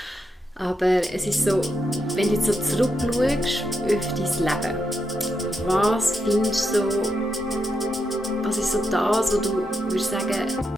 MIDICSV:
0, 0, Header, 1, 5, 480
1, 0, Start_track
1, 0, Key_signature, 0, "minor"
1, 0, Tempo, 600000
1, 816, Time_signature, 4, 2, 24, 8
1, 8609, End_track
2, 0, Start_track
2, 0, Title_t, "Tine electric piano"
2, 0, Program_c, 0, 4
2, 8466, Note_on_c, 0, 60, 68
2, 8485, Note_on_c, 0, 64, 67
2, 8502, Note_on_c, 0, 65, 62
2, 8519, Note_on_c, 0, 69, 79
2, 8609, Note_off_c, 0, 60, 0
2, 8609, Note_off_c, 0, 64, 0
2, 8609, Note_off_c, 0, 65, 0
2, 8609, Note_off_c, 0, 69, 0
2, 8609, End_track
3, 0, Start_track
3, 0, Title_t, "String machine"
3, 0, Program_c, 1, 50
3, 814, Note_on_c, 1, 50, 70
3, 816, Note_on_c, 1, 60, 65
3, 820, Note_on_c, 1, 57, 66
3, 820, Note_on_c, 1, 65, 76
3, 4623, Note_off_c, 1, 50, 0
3, 4626, Note_off_c, 1, 65, 0
3, 4661, Note_on_c, 1, 67, 77
3, 8466, Note_off_c, 1, 67, 0
3, 8500, Note_on_c, 1, 50, 70
3, 8501, Note_on_c, 1, 53, 78
3, 8609, Note_off_c, 1, 50, 0
3, 8609, Note_off_c, 1, 53, 0
3, 8609, Note_off_c, 1, 57, 0
3, 8609, Note_off_c, 1, 60, 0
3, 8609, End_track
4, 0, Start_track
4, 0, Title_t, "Fingered electric bass"
4, 0, Program_c, 2, 33
4, 8486, Note_on_c, 2, 38, 82
4, 8609, Note_off_c, 2, 38, 0
4, 8609, End_track
5, 0, Start_track
5, 0, Title_t, "Drums"
5, 828, Note_on_c, 9, 69, 38
5, 908, Note_off_c, 9, 69, 0
5, 1063, Note_on_c, 9, 69, 65
5, 1143, Note_off_c, 9, 69, 0
5, 1198, Note_on_c, 9, 69, 28
5, 1278, Note_off_c, 9, 69, 0
5, 1306, Note_on_c, 9, 69, 36
5, 1386, Note_off_c, 9, 69, 0
5, 1543, Note_on_c, 9, 69, 67
5, 1623, Note_off_c, 9, 69, 0
5, 1678, Note_on_c, 9, 69, 30
5, 1758, Note_off_c, 9, 69, 0
5, 1786, Note_on_c, 9, 69, 38
5, 1866, Note_off_c, 9, 69, 0
5, 2022, Note_on_c, 9, 69, 63
5, 2102, Note_off_c, 9, 69, 0
5, 2157, Note_on_c, 9, 69, 27
5, 2237, Note_off_c, 9, 69, 0
5, 2264, Note_on_c, 9, 69, 33
5, 2344, Note_off_c, 9, 69, 0
5, 2395, Note_on_c, 9, 69, 27
5, 2475, Note_off_c, 9, 69, 0
5, 2503, Note_on_c, 9, 69, 65
5, 2583, Note_off_c, 9, 69, 0
5, 2633, Note_on_c, 9, 69, 29
5, 2713, Note_off_c, 9, 69, 0
5, 2741, Note_on_c, 9, 69, 40
5, 2821, Note_off_c, 9, 69, 0
5, 2980, Note_on_c, 9, 69, 68
5, 3060, Note_off_c, 9, 69, 0
5, 3112, Note_on_c, 9, 69, 29
5, 3192, Note_off_c, 9, 69, 0
5, 3218, Note_on_c, 9, 69, 36
5, 3298, Note_off_c, 9, 69, 0
5, 3460, Note_on_c, 9, 69, 72
5, 3540, Note_off_c, 9, 69, 0
5, 3593, Note_on_c, 9, 69, 33
5, 3673, Note_off_c, 9, 69, 0
5, 3699, Note_on_c, 9, 69, 38
5, 3779, Note_off_c, 9, 69, 0
5, 3939, Note_on_c, 9, 69, 68
5, 4019, Note_off_c, 9, 69, 0
5, 4075, Note_on_c, 9, 69, 27
5, 4155, Note_off_c, 9, 69, 0
5, 4183, Note_on_c, 9, 69, 40
5, 4263, Note_off_c, 9, 69, 0
5, 4317, Note_on_c, 9, 69, 28
5, 4397, Note_off_c, 9, 69, 0
5, 4426, Note_on_c, 9, 69, 67
5, 4506, Note_off_c, 9, 69, 0
5, 4561, Note_on_c, 9, 69, 31
5, 4641, Note_off_c, 9, 69, 0
5, 4670, Note_on_c, 9, 69, 42
5, 4750, Note_off_c, 9, 69, 0
5, 4911, Note_on_c, 9, 69, 73
5, 4991, Note_off_c, 9, 69, 0
5, 5046, Note_on_c, 9, 69, 30
5, 5126, Note_off_c, 9, 69, 0
5, 5154, Note_on_c, 9, 69, 37
5, 5234, Note_off_c, 9, 69, 0
5, 5393, Note_on_c, 9, 69, 69
5, 5473, Note_off_c, 9, 69, 0
5, 5526, Note_on_c, 9, 69, 30
5, 5606, Note_off_c, 9, 69, 0
5, 5633, Note_on_c, 9, 69, 37
5, 5713, Note_off_c, 9, 69, 0
5, 5872, Note_on_c, 9, 69, 73
5, 5952, Note_off_c, 9, 69, 0
5, 6008, Note_on_c, 9, 69, 29
5, 6088, Note_off_c, 9, 69, 0
5, 6114, Note_on_c, 9, 69, 40
5, 6194, Note_off_c, 9, 69, 0
5, 6246, Note_on_c, 9, 69, 27
5, 6326, Note_off_c, 9, 69, 0
5, 6352, Note_on_c, 9, 69, 71
5, 6432, Note_off_c, 9, 69, 0
5, 6489, Note_on_c, 9, 69, 30
5, 6569, Note_off_c, 9, 69, 0
5, 6594, Note_on_c, 9, 69, 39
5, 6674, Note_off_c, 9, 69, 0
5, 6830, Note_on_c, 9, 69, 69
5, 6910, Note_off_c, 9, 69, 0
5, 6963, Note_on_c, 9, 69, 30
5, 7043, Note_off_c, 9, 69, 0
5, 7069, Note_on_c, 9, 69, 37
5, 7149, Note_off_c, 9, 69, 0
5, 7308, Note_on_c, 9, 69, 69
5, 7388, Note_off_c, 9, 69, 0
5, 7441, Note_on_c, 9, 69, 31
5, 7521, Note_off_c, 9, 69, 0
5, 7550, Note_on_c, 9, 69, 40
5, 7630, Note_off_c, 9, 69, 0
5, 7789, Note_on_c, 9, 69, 71
5, 7869, Note_off_c, 9, 69, 0
5, 7921, Note_on_c, 9, 69, 28
5, 8001, Note_off_c, 9, 69, 0
5, 8024, Note_on_c, 9, 69, 35
5, 8104, Note_off_c, 9, 69, 0
5, 8159, Note_on_c, 9, 69, 27
5, 8239, Note_off_c, 9, 69, 0
5, 8263, Note_on_c, 9, 69, 66
5, 8343, Note_off_c, 9, 69, 0
5, 8394, Note_on_c, 9, 69, 31
5, 8474, Note_off_c, 9, 69, 0
5, 8501, Note_on_c, 9, 69, 38
5, 8581, Note_off_c, 9, 69, 0
5, 8609, End_track
0, 0, End_of_file